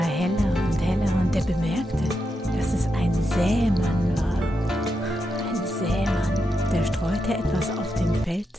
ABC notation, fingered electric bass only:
X:1
M:4/4
L:1/16
Q:1/4=87
K:Ddor
V:1 name="Fingered electric bass" clef=bass
z2 G,,,6 z3 D,, z2 A,,,2 | A,,,2 G,,,6 E,,,2 A,,, z4 z | z2 G,,,6 z3 D,, z2 A,,,2 |]